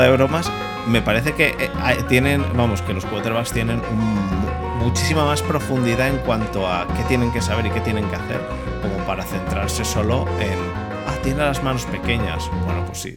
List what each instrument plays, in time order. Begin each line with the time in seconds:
Already playing: fingered electric bass F2, grand piano F3 F4 F5, tenor saxophone A4
0.13 high conga
0.28 grand piano C4 C5 C6, cowbell, high conga, low timbale, low agogo, short guiro, claves
0.44 fingered electric bass G#2, grand piano F#3 F#4 F#5, tenor saxophone G#4, cowbell, short guiro
0.61 cowbell, high conga, low agogo, long guiro
0.77 grand piano C4 C5 C6, high conga, low agogo, claves
0.93 fingered electric bass A#1, grand piano F#4 F#5 F#6, cowbell, high conga, low timbale, short guiro
1.09 grand piano C#4 C#5 C#6, cowbell, high conga, low agogo, short guiro
1.25 tenor saxophone A#3, cowbell, high conga, low agogo, long guiro, claves
1.42 tenor saxophone A#3, grand piano F4 F5 F6, high conga, low agogo
1.58 tenor saxophone C#4, cowbell, high conga, low timbale, short guiro
1.74 fingered electric bass D#2, grand piano C#4 C#5 C#6, tenor saxophone C#4, cowbell, high conga, low agogo, short guiro
1.90 cowbell, high conga, low conga, low agogo, long guiro, claves
2.06 grand piano F#4 F#5 F#6, high conga, low agogo
2.22 fingered electric bass F2, tenor saxophone F4, cowbell, high conga, low timbale, short guiro
2.38 grand piano C4 C5 C6, tenor saxophone D#4, cowbell, high conga, low agogo, short guiro, claves
2.54 grand piano F3 F4 F5, tenor saxophone C4, cowbell, high conga, low agogo, long guiro
2.71 high conga
2.86 grand piano C4 C5 C6, cowbell, high conga, low timbale, low agogo, short guiro, claves
3.03 fingered electric bass G#2, grand piano F#3 F#4 F#5, tenor saxophone C4, cowbell, high timbale, short guiro
3.19 cowbell, high conga, high timbale, low agogo, long guiro
3.34 grand piano C4 C5 C6, high conga, low agogo, claves
3.51 fingered electric bass A#1, horn section C4 D#4 F#4, grand piano F#4 F#5 F#6, cowbell, high conga, short guiro
3.67 grand piano C#4 C#5 C#6, cowbell, high conga, low timbale, low agogo, short guiro
3.83 horn section A#3 C#4 F4, cowbell, high conga, low agogo, long guiro, claves
3.99 grand piano A#3 A#4 A#5, horn section A#3 C#4 F4, high conga, low agogo
4.15 grand piano C#4 C#5 C#6, cowbell, high conga, low timbale, short guiro
4.31 fingered electric bass D#2, grand piano F#3 F#4 F#5, cowbell, high conga, low agogo, short guiro
4.47 horn section A#3 C#4 F#4, cowbell, high conga, low conga, low agogo, long guiro, claves
4.63 grand piano A#3 A#4 A#5, high conga, low agogo
4.80 fingered electric bass F2, cowbell, high conga, low timbale, short guiro
4.95 grand piano F3 F4 F5, horn section A#4, cowbell, high conga, low agogo, short guiro, claves
5.11 grand piano F3 F4 F5, horn section C4 D#4 A4, cowbell, high conga, low agogo, long guiro
5.27 grand piano A3 A4 A5, high conga
5.44 cowbell, high conga, low timbale, low agogo, short guiro, claves
5.60 fingered electric bass G#2, grand piano F#4 F#5 F#6, horn section C5, cowbell, short guiro
5.76 grand piano D#4 D#5 D#6, horn section D#4 F#4 C5, cowbell, high conga, low agogo, long guiro
5.92 fingered electric bass C2, grand piano C4 C5 C6, high conga, low agogo, claves
6.08 fingered electric bass A#1, cowbell, high conga, low timbale, short guiro
6.24 grand piano F4 F5 F6, cowbell, high conga, low agogo, short guiro
6.40 horn section A#3 C#4 F4, cowbell, high conga, low agogo, long guiro, claves
6.56 grand piano A#3 A#4 A#5, horn section C#4 F4 G#4, high conga, low agogo
6.72 grand piano C#4 C#5 C#6, cowbell, high conga, low timbale, short guiro
6.88 fingered electric bass D#2, grand piano F#3 F#4 F#5, horn section C#4 F#4 A#4, cowbell, high conga, low agogo, short guiro
7.05 cowbell, high conga, low conga, low agogo, long guiro, claves
7.21 grand piano A#3 A#4 A#5, high conga, low agogo
7.37 fingered electric bass F2, horn section C#4 F#4 A#4, cowbell, high conga, low timbale, short guiro
7.53 grand piano F3 F4 F5, cowbell, high conga, low agogo, short guiro, claves
7.70 grand piano F3 F4 F5, horn section C4 D#4 A4, cowbell, high conga, low agogo, long guiro
7.86 grand piano A3 A4 A5, high conga
8.01 horn section A4, cowbell, high conga, low timbale, low agogo, short guiro, claves
8.18 fingered electric bass G#2, horn section C4 D#4 F#4, grand piano F#4 F#5 F#6, cowbell, short guiro
8.34 grand piano D#4 D#5 D#6, cowbell, high conga, low agogo, long guiro
8.50 fingered electric bass C2, grand piano C4 C5 C6, high conga, low agogo, claves
8.66 fingered electric bass A#1, horn section C4 D#4 F#4, cowbell, high conga, low timbale, short guiro
8.82 grand piano F4 F5 F6, cowbell, high conga, low agogo, short guiro
8.98 horn section A#3 C#4 F4, cowbell, high conga, low agogo, long guiro, claves
9.14 grand piano A#3 A#4 A#5, horn section A#3 C#4 F4, high conga, low agogo
9.31 grand piano C#4 C#5 C#6, cowbell, high conga, low timbale, short guiro
9.46 fingered electric bass D#2, grand piano F#3 F#4 F#5, cowbell, high conga, low agogo, short guiro
9.62 horn section A#3 C#4 F#4, cowbell, high conga, low conga, low agogo, long guiro, claves
9.78 grand piano A#3 A#4 A#5, high conga, low conga, low agogo
9.95 fingered electric bass F2, cowbell, high conga, low timbale, short guiro
10.10 grand piano F3 F4 F5, cowbell, high conga, low agogo, short guiro, claves
10.26 grand piano F3 F4 F5, horn section C4 D#4 A4, cowbell, high conga, low agogo, long guiro
10.42 grand piano A3 A4 A5, high conga
10.59 cowbell, high conga, low timbale, low agogo, short guiro, claves
10.74 fingered electric bass G#2, grand piano F#4 F#5 F#6, horn section C5, cowbell, short guiro
10.91 grand piano D#4 D#5 D#6, horn section D#4 F#4 C5, cowbell, high conga, low agogo, long guiro
11.07 fingered electric bass C2, grand piano C4 C5 C6, high conga, low agogo, claves
11.23 fingered electric bass A#1, cowbell, high conga, low timbale, short guiro
11.40 grand piano F4 F5 F6, cowbell, high conga, low agogo, short guiro
11.55 horn section A#3 C#4 F4, cowbell, high conga, low agogo, long guiro, claves
11.71 grand piano A#3 A#4 A#5, horn section C#4 F4 G#4, high conga, low agogo
11.87 grand piano C#4 C#5 C#6, cowbell, high conga, low timbale, short guiro
11.98 horn section C5
12.03 fingered electric bass D#2, grand piano F#3 F#4 F#5, horn section C#4 F#4 A#4, cowbell, high conga, low agogo, short guiro
12.19 cowbell, high conga, low conga, low agogo, long guiro, claves
12.36 grand piano A#3 A#4 A#5, high conga, low agogo
12.52 fingered electric bass F2, horn section C#4 F#4 A#4, cowbell, high conga, low timbale, short guiro
12.68 grand piano F3 F4 F5, cowbell, high conga, low agogo, short guiro, claves